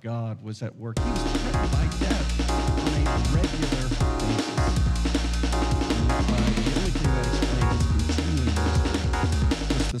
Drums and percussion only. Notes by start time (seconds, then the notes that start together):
0.97 kick, ride
1.16 ride
1.26 snare
1.35 snare, ride
1.44 snare
1.54 kick, ride
1.63 snare
1.73 kick, ride
1.82 kick
1.92 ride
2.01 snare
2.10 snare, ride
2.20 snare
2.29 ride
2.39 snare
2.48 ride
2.58 snare
2.68 kick, ride
2.77 snare
2.87 snare, ride
2.96 kick
3.06 snare, ride
3.15 snare
3.25 ride
3.34 kick
3.44 snare, ride
3.53 snare
3.62 snare, ride
3.72 snare, ride
3.81 ride
3.91 snare
4.00 kick, ride
4.20 ride
4.29 snare
4.39 snare, ride
4.48 snare
4.58 kick, ride
4.67 snare
4.76 kick, ride
4.86 kick
4.96 ride
5.05 snare
5.15 snare, ride
5.24 snare
5.33 ride
5.43 snare
5.52 ride
5.62 snare
5.71 kick, ride
5.81 snare
5.90 snare, ride
6.00 kick
6.10 snare, ride
6.19 snare
6.28 snare, ride
6.38 snare, ride
6.47 snare, ride
6.57 snare, ride
6.66 snare, ride
6.76 snare, ride
6.85 ride
6.95 snare
7.04 kick, ride
7.24 ride
7.33 snare
7.42 snare, ride
7.52 snare
7.61 kick, ride
7.71 snare
7.80 kick, ride
7.90 kick
7.99 ride
8.09 snare
8.18 snare, ride
8.28 snare
8.37 ride
8.47 snare
8.56 ride
8.66 snare
8.75 kick, ride
8.85 snare
8.94 snare, ride
9.04 kick
9.13 snare, ride
9.23 snare
9.32 ride
9.42 kick
9.51 snare, ride
9.61 snare
9.70 snare, ride
9.80 snare, ride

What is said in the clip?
God was at work. He was threatened by death on a regular basis. And yet, by the only thing that explained his continuing ministry was the